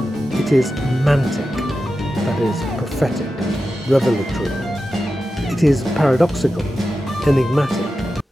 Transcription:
Already playing: D3 A3 C4 F#4 A4
0.14 D2 D3 A3, open hi-hat
0.30 D2 D3 B3 D6, snare, open hi-hat
0.48 C6
0.61 D3 B3 F#5, open hi-hat
0.77 A2 D3 C4, kick, open hi-hat
1.06 D2 D3 C4, kick, open hi-hat
1.23 D2 D3 B3, snare, open hi-hat
1.53 C3 D3 B3 D5, kick, open hi-hat
1.67 G1 G2 D3 A#3 F4 C5 A5, kick, open hi-hat
1.87 A#4
1.99 G1 G2 D3, kick, open hi-hat
2.14 G1 G2 E3, snare, open hi-hat
2.45 C#2 G2 E3, open hi-hat
2.61 D2 D3 A3 C4 F#4 A4, kick, open hi-hat
2.91 D2 D3 C4, kick, open hi-hat
3.08 D2 D3 B3, snare
3.38 F#1 D3 B3, snare
3.48 snare
3.54 G1, kick, crash
3.84 open hi-hat
3.99 A#5, snare, open hi-hat
4.15 C6
4.29 A#1 A#5, kick, open hi-hat
4.45 C2 G5, kick, open hi-hat
4.62 F5
4.74 G1, open hi-hat
4.78 G5
4.91 G1 F5, snare, open hi-hat
5.07 G5
5.21 open hi-hat
5.31 snare
5.37 A#1, kick, open hi-hat
5.67 G1, kick, open hi-hat
5.77 snare
5.82 G1, snare, open hi-hat
6.12 G1, open hi-hat
6.29 A#1, kick, open hi-hat
6.59 G1, kick, open hi-hat
6.76 snare, open hi-hat
7.06 G1 D5, open hi-hat
7.16 snare
7.22 G1 C5, kick, open hi-hat
7.53 D5, open hi-hat
7.69 snare, open hi-hat
7.87 F5
7.99 A#1, kick, open hi-hat
8.15 C2, kick, open hi-hat

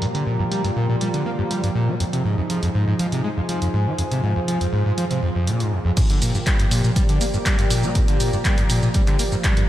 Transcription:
Already playing: F3 A#3 G4 D5 G5 A#5
0.02 G2 F4, closed hi-hat
0.15 D3, closed hi-hat
0.27 A#2
0.39 G2
0.51 G3, closed hi-hat
0.64 G2, closed hi-hat
0.76 A#2
0.89 A#2
1.01 G3, closed hi-hat
1.14 D3, closed hi-hat
1.26 A#3
1.39 G2
1.51 G3, closed hi-hat
1.63 G2, closed hi-hat
1.75 A#2
1.88 G3
2.00 F2 D#4 F4 G#4, closed hi-hat
2.10 C3 C5, closed hi-hat
2.25 G#2
2.38 F2
2.50 F3 G#5, closed hi-hat
2.63 F2, closed hi-hat
2.75 G#2
2.87 G#2
2.99 F3, closed hi-hat
3.12 C3, closed hi-hat
3.24 G#3
3.37 F2
3.49 F3, closed hi-hat
3.62 F2, closed hi-hat
3.74 G#2
3.87 F3
3.98 F2 F4, closed hi-hat
4.11 C3, closed hi-hat
4.23 G#2
4.36 F2
4.48 F3, closed hi-hat
4.61 F2, closed hi-hat
4.73 G#2
4.86 G#2
4.98 F3, closed hi-hat
5.11 C3, closed hi-hat
5.22 F2
5.35 F2
5.47 A#2, closed hi-hat
5.60 G#2, closed hi-hat
5.72 F2
5.85 F2
5.97 G2 F3 A#3 G4, kick, closed hi-hat, crash, shaker
6.10 D3, closed hi-hat, shaker
6.15 D5
6.22 A#2, open hi-hat, shaker
6.35 G2, shaker
6.42 G5
6.47 G3, kick, clap, closed hi-hat, shaker
6.59 G2, closed hi-hat, shaker
6.70 A#2 A#5, open hi-hat, shaker
6.84 A#2, shaker
6.96 G3, kick, closed hi-hat, shaker
7.09 D3, closed hi-hat, shaker
7.21 A#3, open hi-hat, shaker
7.34 G2, shaker
7.46 G3, kick, clap, closed hi-hat, shaker
7.59 G2, closed hi-hat, shaker
7.70 A#2, open hi-hat, shaker
7.83 G3, shaker
7.95 G2, kick, closed hi-hat, shaker
8.08 D3, closed hi-hat, shaker
8.20 A#2, open hi-hat, shaker
8.33 G2, shaker
8.45 G3, kick, clap, closed hi-hat, shaker
8.58 G2, closed hi-hat, shaker
8.70 A#2, open hi-hat, shaker
8.82 A#2, shaker
8.94 G3, kick, closed hi-hat, shaker
9.07 D3, clap, closed hi-hat, shaker
9.19 A#3, open hi-hat, shaker
9.32 G2, shaker
9.44 G3, kick, clap, closed hi-hat, shaker
9.57 G2, closed hi-hat, shaker

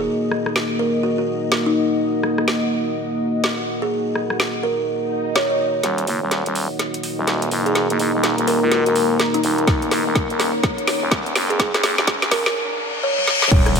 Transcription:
Already playing: A#3 D#4 F#4 A#4 D#5 F#5 A#5
0.00 G#4
0.32 cross-stick
0.46 cross-stick
0.56 snare
0.79 A#4
1.03 F#4
1.18 F#4
1.52 snare
1.66 D#4
2.23 cross-stick
2.38 cross-stick
2.48 snare
3.44 snare
3.82 G#4
4.15 cross-stick
4.30 cross-stick
4.40 snare
4.63 A#4
4.87 swell
5.35 C#5, snare
5.50 C#5
5.83 D#1 A#3 D#4 F#4 D#5, snare, closed hi-hat, riser
5.98 A#4, closed hi-hat
6.07 F#1, open hi-hat
6.22 D#1
6.31 snare, closed hi-hat
6.46 D#1, closed hi-hat
6.55 open hi-hat
6.68 A#5
6.79 snare, closed hi-hat
6.94 closed hi-hat
7.03 open hi-hat
7.18 D#1
7.27 snare, closed hi-hat
7.42 closed hi-hat
7.51 F#1, open hi-hat
7.66 G#4, closed hi-hat
7.75 snare, closed hi-hat
7.90 F#1, closed hi-hat
7.99 F#1, open hi-hat
8.14 D#1
8.23 snare, closed hi-hat
8.38 D#1, closed hi-hat
8.47 A#4, open hi-hat
8.62 C#2
8.71 F#4, snare, closed hi-hat
8.86 E1 F#4, closed hi-hat
8.96 open hi-hat
9.20 snare, closed hi-hat
9.34 D#4, closed hi-hat
9.43 D#1, open hi-hat
9.58 closed hi-hat
9.67 D#1 C#5, kick, snare, closed hi-hat
9.82 closed hi-hat
9.91 F#1, snare, open hi-hat
10.06 D#1
10.15 kick, snare, closed hi-hat
10.30 D#1, closed hi-hat
10.40 snare, open hi-hat
10.63 kick, snare, closed hi-hat
10.78 closed hi-hat
10.87 snare, open hi-hat
11.02 D#1
11.11 kick, snare, closed hi-hat
11.26 closed hi-hat
11.35 F#1, snare, open hi-hat
11.50 G#4, closed hi-hat
11.59 kick, snare, closed hi-hat
11.74 F#1, snare, closed hi-hat
11.83 F#1, snare, open hi-hat
11.98 D#1, snare
12.07 kick, snare, closed hi-hat
12.22 D#1, snare, closed hi-hat
12.31 A#4, kick, snare, open hi-hat
12.46 snare
12.55 reverse cymbal
13.03 C#5
13.18 C#5, high tom
13.27 snare
13.42 snare
13.51 D#1, kick, closed hi-hat, crash, impact
13.66 cross-stick, closed hi-hat
13.76 open hi-hat

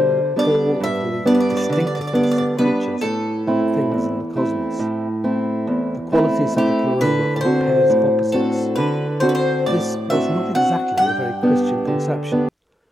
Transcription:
Already playing: B2 D3 G3 D4 C5
0.36 G3 B3 D4 D5
0.80 G2 E5
1.25 G3 B3 D4 D5
1.35 D5
1.40 D5
1.50 D5
1.57 D5
1.64 D5
1.69 D3 D5
1.80 D5
1.87 D5
1.95 D5
2.01 D5
2.07 D5
2.13 G3 B3 D4 D5
2.23 D5
2.31 D5
2.38 D5
2.59 G3 B3 D4 B4
3.01 A2 A4
3.47 A3 C4 E4
3.91 E2
4.36 A3 C4 E4
4.79 A2
5.24 A3 C4 E4
5.67 E2
6.12 A3 C4 E4
6.56 A3 C4 E4 G4
7.01 D3 B4
7.36 D5
7.41 C5
7.45 C4 D4 F#4
7.90 A2
8.32 C4 D4 F#4 A4
8.76 D3 B4
9.20 C4 D4 F#4 C5
9.29 B4
9.35 C5
9.66 A2 D5
10.10 C4 D4 F#4 E5
10.55 C4 D4 F#4 F#5
10.97 G2 G5
11.43 B3 D4 G4
11.87 D3
12.32 B3 D4 G4

